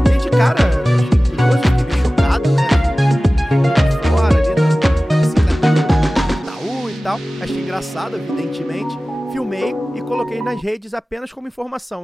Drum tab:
HH |xxoxxxoxxxoxxxox|xxoxxxoxxxoxxxox|xxoxxxoxxxoxxxox|----------------|
SH |xxxxxxxxxxxxxxxx|xxxxxxxxxxxxxxxx|xxxxxxxxxxxxxxxx|----------------|
CP |----x-------x-x-|----x-------x-x-|----x-----------|----------------|
SD |----------------|----------------|--------oooooooo|----------------|
BD |o---o---o---o---|o---o---o---o---|o---o---o---o---|----------------|

HH |----------------|
SH |----------------|
CP |----------------|
SD |----------------|
BD |----------------|